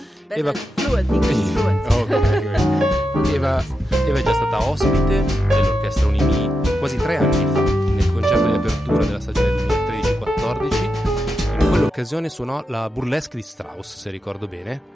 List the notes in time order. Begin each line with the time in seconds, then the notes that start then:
0.55 snare
0.78 snare
0.88 C2, brush sweep, snare
1.09 E3 A3 D4 G4
1.22 E2 B4, snare, hi-hat pedal
1.55 G2 A4, brush sweep, snare
1.78 muted upright bass stroke
1.89 A2, snare, hi-hat pedal
2.13 G#4
2.23 G#2, brush sweep, snare
2.57 F#2 D#3 G#3 C#4 F#4, snare, hi-hat pedal
2.81 C#5
2.91 C#2, brush sweep, snare
3.14 D#3 G#3 C#4 G4
3.23 F2, snare, hi-hat pedal
3.57 D#2, brush sweep, snare
3.69 C2
3.80 A#1
3.91 C2 C5, snare, hi-hat pedal
4.15 snare
4.24 A#1 A#4, brush sweep, snare
4.59 G1, snare, hi-hat pedal
4.80 D3 G3 C4 G4, kick, snare
4.85 E4
4.93 E1, brush sweep, snare
5.27 G1, snare, hi-hat pedal
5.50 C#5, snare
5.63 A1, brush sweep, snare
5.96 C#2, snare, hi-hat pedal
6.18 D3 G3 C4 E4, snare
6.30 D2, brush sweep, snare
6.64 E2 B4, snare, hi-hat pedal
6.86 snare
6.97 F2 A4, brush sweep, snare
7.20 D3 G3 C4 E4
7.32 F2, snare, hi-hat pedal
7.54 G4, snare
7.66 G2, brush sweep, snare
7.88 kick
8.00 F2, snare, hi-hat pedal
8.23 D5, snare
8.33 E2 F3 A3 B3 D4, brush sweep, snare
8.67 D2, snare, hi-hat pedal
8.89 E3 A3 D4 A4
9.01 C2, brush sweep, snare
9.35 B1 B4, snare, hi-hat pedal
9.57 snare
9.69 G1 A4, brush sweep, snare
10.02 A1 B4, snare, hi-hat pedal
10.26 A4, muted upright bass stroke
10.37 B1, brush sweep, snare
10.60 G4, muted upright bass stroke
10.71 A1 A4, snare, hi-hat pedal
10.93 snare
11.05 E1 G#4, snare
11.16 snare
11.27 snare
11.38 G#1, snare, hi-hat pedal
11.59 E3 A3 D4 G4, kick, crash
11.73 A1 B4, brush sweep, snare